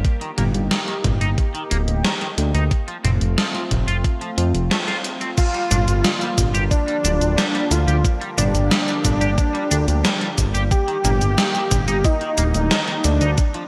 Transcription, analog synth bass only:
0.38 G1
0.54 G1
1.05 G1
1.21 G1
1.71 D1
1.88 D1
2.38 D2
2.54 D2
3.04 F1
3.21 F1
3.71 F1
3.88 F1
4.38 F2
4.54 F1
5.71 G1
5.88 G1
6.38 G1
6.54 G1
7.04 D1
7.21 D1
7.71 D2
7.88 D2
8.38 G1
8.55 G1
9.05 G1
9.21 G1
9.71 D2
9.88 D2
10.38 G1
10.54 G1
11.04 G1
11.21 G1
11.71 G1
11.88 G1
12.38 D1
12.55 D1
13.05 D2
13.21 D2

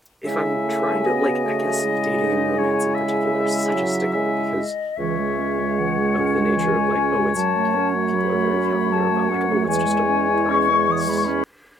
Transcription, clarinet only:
0.25 E4
1.05 F#4
1.83 E4
2.20 D#4
2.57 E4
4.12 E4
4.98 E3
5.19 G#3
5.39 C#4
5.59 G#3
5.80 E3
5.99 G#3
6.19 C#4
6.38 G#3
6.57 E3
6.76 G#3
6.95 C#4
7.16 G#3
7.35 F#3
7.56 A3
7.75 C#4
7.95 A3
8.14 F#3
8.34 A3
8.53 C#4
8.73 A3
8.92 F#3
9.11 A3
9.29 C#4
9.48 A3
9.67 E3
9.87 G#3
10.08 C#4
10.29 E4
10.49 C#4
10.70 G#3
10.89 E3
11.09 G#3
11.27 C#4

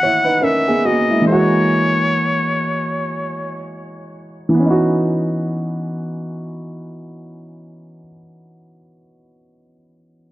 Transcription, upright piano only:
Already playing: E3
0.03 E4 C#5
0.25 D#4 B4
0.42 C#4 A#4
0.68 B3 G#4
0.85 A#3 F#4
1.10 G#3 E4
1.22 E3 G#3
1.29 A#3 F#4
4.49 E3
4.54 B3
4.60 C#4
4.65 D#4
4.70 F#4

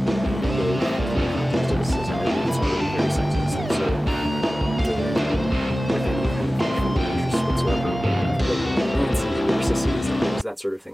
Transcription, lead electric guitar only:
0.44 C5 E5
0.63 C5 E5
0.81 C5 E5
0.99 A#4 D5
1.18 A4 D5
1.36 A4 D5
1.56 C5
1.93 A5
2.14 F5
2.31 A5
2.48 B5
2.81 A5
2.99 G5
4.08 A#5
4.79 F5
4.99 D5
5.15 C5
5.32 C5
6.60 C6
6.96 G5
7.33 C6
7.67 F5
8.45 E4
8.65 F#4
8.82 G4
9.01 F#4
9.19 E4
9.88 E4
10.07 D4
10.24 C4

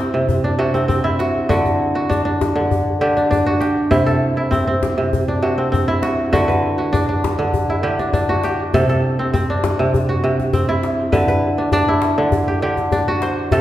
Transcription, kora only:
Already playing: C3 C4 D4 E4 G4 A4
0.14 C3
0.44 D4
0.59 C3 F#4
0.74 C4
0.88 C4
1.04 E4
1.19 F#4
1.49 D3 F#4
1.95 F#4
2.09 D4
2.25 D4
2.55 D3
3.01 D3 G4
3.17 D4
3.31 D4
3.46 F#4
3.60 G4
3.91 C3 E4
4.06 A4
4.37 E4
4.51 C4
4.67 C4
4.98 C3
5.28 D4
5.42 C3 F#4
5.58 C4
5.72 C4
5.88 E4
6.02 F#4
6.33 D3 F#4
6.48 B4
6.78 F#4
6.93 D4
7.09 D4
7.39 D3
7.70 E4
7.83 D3 G4
7.99 D4
8.13 D4
8.29 F#4
8.44 G4
8.74 C3 A4
8.89 A4
9.19 C4
9.33 C4
9.50 D4
9.79 C3
10.09 F#4
10.24 C3
10.53 C4
10.69 E4
11.12 D3 B4
11.28 B4
11.58 D4
11.73 D4
11.88 E4
12.18 D3
12.48 G4
12.62 D3 G4
12.92 D4
13.08 F#4
13.23 C5
13.52 C3 A4

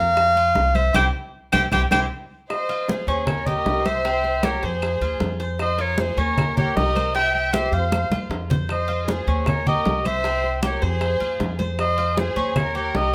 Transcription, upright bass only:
Already playing: F2
0.56 C2
0.94 C2
1.53 C2
1.72 C2
1.91 C2
3.07 D#2
3.65 C2
4.63 F2
5.01 D#2
5.20 F2
6.17 D#2
6.76 C2
7.72 F2
8.10 D#2
8.30 F2
9.27 D#2
9.86 C2
10.82 F2
11.21 D#2
11.40 F2
12.36 D#2
12.95 C2

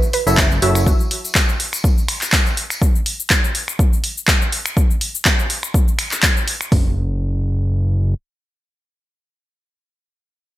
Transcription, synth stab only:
0.27 F#3 E4 F#4 A4 C#5 E5
0.62 F#3 E4 F#4 A4 C#5 E5

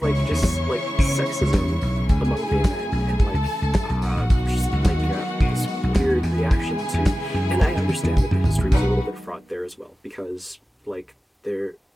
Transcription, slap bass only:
Already playing: C#2
0.31 D#2
0.44 E2
0.99 C#3
1.41 C#2
1.54 E2
1.82 B1
2.10 C#2
2.51 C#2
2.92 B1
3.34 C#2
3.62 C#2
3.90 B1
4.03 B1
4.17 A1
4.31 B1
4.73 C#2
4.85 D#2
5.41 B2
5.84 B1
5.96 D#2
6.23 E2
6.51 E2
6.94 E2
7.34 F#2
7.77 F#2
8.04 E2
8.32 F#2
8.45 G#1
8.60 A1
8.72 B1

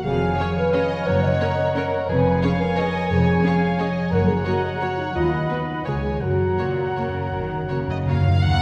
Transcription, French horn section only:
0.05 G#4
0.57 B4
1.07 C#5
1.23 D#5
1.76 C#5
2.09 B4
2.60 A#4
2.78 B4
2.93 A#4
3.10 G#4
4.11 A#4
4.28 G#4
4.45 F#4
4.63 G#4
4.80 F#4
4.98 D#4
5.15 F4
5.31 D#4
5.85 F4
6.02 G#4
6.21 F#4

